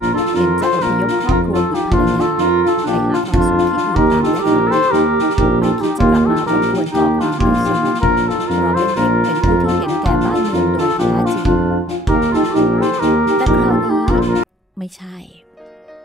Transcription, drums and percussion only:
0.01 snare
0.16 snare
0.25 snare
0.34 snare
0.61 snare
0.71 snare
0.80 snare
1.08 snare
1.19 snare
1.29 kick
1.54 snare
1.74 snare
1.92 kick
2.06 snare
2.19 snare
2.38 snare
2.66 snare
2.77 snare
2.86 snare
3.13 snare
3.24 snare
3.34 kick
3.58 snare
3.77 snare
3.96 kick
4.10 snare
4.23 snare
4.34 snare
4.45 snare
4.71 snare
4.81 snare
4.93 snare
5.19 snare
5.30 snare
5.38 kick
5.62 snare
5.82 snare
6.00 kick
6.13 snare
6.35 snare
6.46 snare
6.61 snare
6.74 snare
6.85 snare
6.93 snare
7.20 snare
7.31 snare
7.40 kick
7.53 snare
7.64 snare
7.73 snare
7.84 snare
7.94 snare
8.03 kick
8.16 snare
8.29 snare
8.39 snare
8.50 snare
8.76 snare
8.87 snare
8.95 snare
9.23 snare
9.34 snare
9.44 kick
9.67 snare
9.87 snare
10.06 kick
10.20 snare
10.34 snare
10.43 snare
10.53 snare
10.78 snare
10.88 snare
10.98 snare
11.26 snare
11.36 snare
11.45 kick
11.88 snare
12.07 kick
12.21 snare
12.34 snare
12.43 snare
12.55 snare
12.81 snare
12.92 snare
13.01 snare
13.26 snare
13.37 snare
13.46 kick
14.08 kick
14.21 snare
14.34 snare

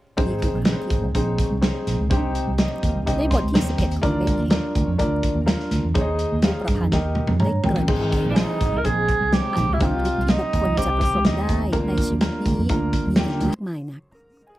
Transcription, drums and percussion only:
0.18 kick, closed hi-hat
0.42 kick, closed hi-hat
0.65 snare, closed hi-hat
0.90 kick, closed hi-hat
1.15 kick, closed hi-hat
1.38 kick, closed hi-hat
1.63 snare, closed hi-hat
1.87 snare, closed hi-hat
2.11 kick, closed hi-hat
2.35 closed hi-hat
2.58 snare, closed hi-hat
2.83 kick, closed hi-hat
3.07 kick, closed hi-hat
3.31 kick, snare, closed hi-hat
3.55 snare, closed hi-hat
3.68 snare
3.78 kick, snare, closed hi-hat
3.92 closed hi-hat
4.03 kick, closed hi-hat
4.27 kick, closed hi-hat
4.50 snare, closed hi-hat
4.75 kick, closed hi-hat
4.99 kick, closed hi-hat
5.23 kick, closed hi-hat
5.48 snare, closed hi-hat
5.60 snare
5.71 snare, closed hi-hat
5.95 kick, closed hi-hat
6.19 closed hi-hat
6.42 snare, closed hi-hat
6.68 kick, closed hi-hat
6.92 kick, snare
7.15 high tom
7.27 high tom
7.40 mid tom
7.64 floor tom
7.76 floor tom
7.88 kick, crash
8.12 kick, closed hi-hat
8.36 snare, closed hi-hat
8.61 kick, closed hi-hat
8.85 kick, closed hi-hat
9.08 kick, closed hi-hat
9.33 snare, closed hi-hat
9.56 snare, closed hi-hat
9.80 kick, closed hi-hat
10.05 closed hi-hat
10.28 snare, closed hi-hat
10.53 kick, closed hi-hat
10.77 kick, closed hi-hat
11.01 kick, snare, closed hi-hat
11.25 snare, closed hi-hat
11.49 kick, closed hi-hat
11.73 kick, closed hi-hat
11.98 kick, closed hi-hat
12.21 snare, closed hi-hat
12.46 kick, closed hi-hat
12.69 kick, closed hi-hat
12.93 kick, closed hi-hat
13.16 snare, closed hi-hat
13.29 snare
13.40 closed hi-hat

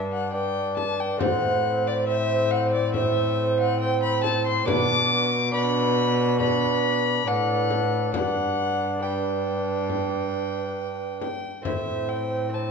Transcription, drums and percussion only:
0.77 frame drum
1.21 frame drum
2.94 frame drum
4.24 frame drum
4.68 frame drum
6.40 frame drum
7.71 frame drum
8.14 frame drum
9.89 frame drum
11.22 frame drum
11.65 frame drum

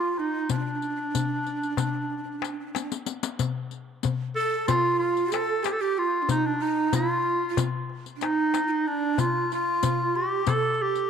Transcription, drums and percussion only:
0.17 darbuka ka
0.49 riq, darbuka dum
0.82 riq, darbuka ka
1.15 riq, darbuka dum
1.46 riq, darbuka ka
1.62 riq, darbuka ka
1.77 riq, darbuka dum
2.10 darbuka ka
2.25 darbuka ka
2.42 riq, darbuka tek
2.75 riq, darbuka tek
2.92 riq
3.06 riq, darbuka ka
3.23 riq
3.39 riq, darbuka dum
3.71 riq, darbuka ka
4.03 riq, darbuka dum
4.68 riq, darbuka dum
5.01 darbuka ka
5.17 riq, darbuka ka
5.32 riq, darbuka tek
5.64 riq, darbuka tek
6.29 riq, darbuka dum
6.61 darbuka ka
6.93 riq, darbuka dum
7.57 riq, darbuka dum
7.90 darbuka ka
8.06 riq, darbuka ka
8.21 riq, darbuka tek
8.54 riq, darbuka tek
9.18 riq, darbuka dum
9.52 riq, darbuka ka
9.83 riq, darbuka dum
10.47 riq, darbuka dum
10.80 darbuka ka
10.95 riq, darbuka ka

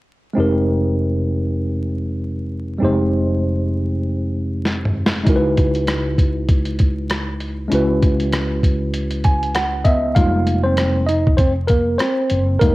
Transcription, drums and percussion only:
4.65 snare
4.85 mid tom
5.06 snare
5.27 kick, closed hi-hat
5.57 kick, closed hi-hat
5.75 closed hi-hat
5.87 cross-stick, closed hi-hat
6.18 kick, closed hi-hat
6.49 kick, closed hi-hat
6.65 closed hi-hat
6.79 kick, closed hi-hat
7.10 cross-stick, closed hi-hat
7.40 closed hi-hat
7.72 closed hi-hat
8.03 kick, closed hi-hat
8.20 closed hi-hat
8.33 cross-stick, closed hi-hat
8.63 kick, closed hi-hat
8.94 closed hi-hat
9.11 closed hi-hat
9.24 kick, closed hi-hat
9.43 closed hi-hat
9.55 cross-stick, closed hi-hat
9.85 kick, closed hi-hat
10.16 kick, closed hi-hat
10.47 closed hi-hat
10.77 cross-stick, closed hi-hat
11.09 closed hi-hat
11.27 kick
11.38 kick, closed hi-hat
11.68 kick, closed hi-hat
11.99 cross-stick, closed hi-hat
12.30 closed hi-hat
12.61 kick, closed hi-hat

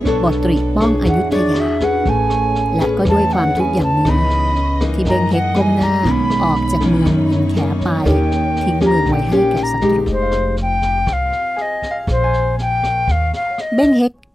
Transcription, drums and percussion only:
0.05 kick, cross-stick, snare
0.31 snare
0.56 snare
0.80 kick, cross-stick, snare
1.05 kick, snare
1.30 snare
1.55 cross-stick, snare
1.80 kick, snare
2.05 kick, snare
2.30 cross-stick, snare
2.55 snare
2.80 kick, snare
3.05 kick, cross-stick, snare
3.30 snare
3.55 snare
3.80 kick, snare
4.05 kick, cross-stick, snare
4.30 snare
4.55 snare
4.80 kick, cross-stick, snare
5.05 kick, snare
5.30 snare
5.55 cross-stick, snare
5.80 kick, snare
6.05 kick, snare
6.30 cross-stick, snare
6.56 snare
6.81 kick, snare
7.06 kick, cross-stick, snare
7.31 snare
7.56 snare
7.81 kick, snare
8.06 kick, cross-stick, snare
8.31 snare
8.56 snare
8.81 kick, cross-stick, snare
9.06 kick, snare
9.31 snare
9.56 cross-stick, snare
9.81 kick, snare
10.06 kick, snare
10.31 cross-stick, snare
10.56 snare
10.82 kick, snare
11.07 kick, cross-stick, snare
11.32 snare
11.58 snare
11.82 kick, snare
12.07 kick, cross-stick, snare
12.33 snare
12.58 snare
12.83 kick, cross-stick, snare
13.08 kick, snare
13.33 snare
13.58 cross-stick, snare
13.83 kick, snare

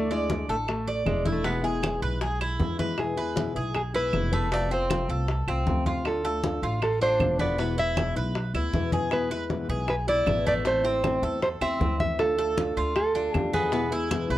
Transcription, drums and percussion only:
0.11 high bongo, high conga
0.30 high bongo, high conga
0.68 high bongo, high conga, claves
0.87 high bongo, high conga
1.07 high bongo, low bongo, high conga, claves
1.26 high bongo, high conga
1.45 high bongo, high conga
1.64 high bongo, high conga
1.83 high bongo, high conga, claves
2.03 high conga
2.21 high bongo, high conga
2.40 high bongo, high conga, claves
2.60 high bongo, low bongo, high conga
2.79 high bongo, high conga
2.98 high bongo, high conga, claves
3.17 high bongo, high conga
3.36 high bongo, high conga
3.75 high bongo, high conga, claves
3.94 high bongo, high conga
4.13 high bongo, low bongo, high conga, claves
4.33 high bongo, high conga
4.52 high bongo, high conga
4.71 high bongo, high conga
4.90 high bongo, high conga, claves
5.09 high conga
5.28 high bongo, high conga
5.48 high bongo, high conga, claves
5.67 high bongo, low bongo, high conga
5.86 high bongo, high conga
6.05 high bongo, high conga, claves
6.24 high bongo, high conga
6.43 high bongo, high conga
6.82 high bongo, high conga, claves
7.01 high bongo, high conga
7.20 high bongo, low bongo, high conga, claves
7.39 high bongo, high conga
7.59 high bongo, high conga
7.78 high bongo, high conga
7.97 high bongo, high conga, claves
8.16 high conga
8.35 high bongo, high conga
8.54 high bongo, high conga, claves
8.74 high bongo, low bongo, high conga
8.93 high bongo, high conga
9.12 high bongo, high conga, claves
9.31 high bongo, high conga
9.50 high bongo, high conga
9.88 high bongo, high conga, claves
10.08 high bongo, high conga
10.27 high bongo, low bongo, high conga, claves
10.46 high bongo, high conga
10.65 high bongo, high conga
10.84 high bongo, high conga
11.04 high bongo, high conga, claves
11.23 high conga
11.43 high bongo, high conga
11.62 high bongo, high conga, claves
11.81 high bongo, low bongo, high conga
12.00 high bongo, high conga
12.19 high bongo, high conga, claves
12.38 high bongo, high conga
12.57 high bongo, high conga
12.96 high bongo, high conga, claves
13.15 high bongo, high conga
13.34 high bongo, low bongo, high conga, claves
13.53 high bongo, high conga
13.72 high bongo, high conga
13.92 high bongo, high conga
14.11 high bongo, high conga, claves
14.30 high conga

